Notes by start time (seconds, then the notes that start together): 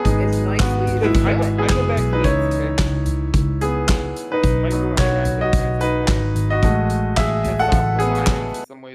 Already playing: G#4
0.04 G#1 G#3 B3 D#4, kick, closed hi-hat
0.32 closed hi-hat
0.59 G#1 B3 F#4, kick, snare, clap, closed hi-hat
0.87 closed hi-hat, floor tom
1.03 G#3 E4, snare
1.14 G#1, kick, closed hi-hat
1.42 closed hi-hat
1.58 B3 G#4
1.69 F#1 B3 G#4, kick, snare, clap, closed hi-hat
1.97 B1, closed hi-hat
2.13 D#4 B4
2.24 C#2 E3 C#4 D#4 E4 C#5, kick, closed hi-hat
2.51 closed hi-hat
2.79 C#2, kick, snare, clap, closed hi-hat
3.06 closed hi-hat, floor tom
3.34 C#2, kick, closed hi-hat
3.61 B3 G#4, closed hi-hat
3.89 kick, snare, clap, closed hi-hat
4.16 closed hi-hat
4.32 D#4 B4
4.43 B1, kick, closed hi-hat
4.70 F#3 B3 D#4, closed hi-hat
4.98 B1 F#4 C#5, kick, snare, clap, closed hi-hat
5.25 closed hi-hat, floor tom
5.41 F#4 D#5
5.53 B1, kick, closed hi-hat
5.81 D#4 B4, closed hi-hat
6.08 G#1, kick, snare, clap, closed hi-hat
6.35 G#1, closed hi-hat
6.50 F#4 D#5
6.63 A1 G#3 A3 F#4, kick, closed hi-hat
6.90 closed hi-hat
7.17 A1 G#4 E5, kick, snare, clap, closed hi-hat
7.44 closed hi-hat, floor tom
7.59 A4 F#5
7.72 A1, kick, closed hi-hat
7.99 B3 G#4, closed hi-hat
8.15 closed hi-hat
8.27 kick, snare, clap, closed hi-hat
8.54 closed hi-hat